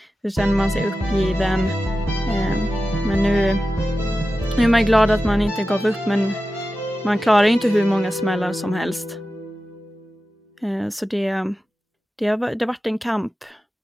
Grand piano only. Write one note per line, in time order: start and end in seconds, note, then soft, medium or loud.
0.37 0.78 E3 medium
0.58 1.65 G3 medium
0.79 1.20 E3 medium
1.22 2.06 E3 medium
1.43 2.50 E4 medium
2.07 2.48 E3 medium
2.28 3.35 G3 medium
2.50 2.91 E3 medium
2.92 3.76 E3 loud
3.14 3.77 E4 medium
3.77 4.19 E3 medium
3.99 5.05 A3 medium
4.20 4.61 E3 medium
4.63 5.48 E3 loud
4.84 5.48 E4 medium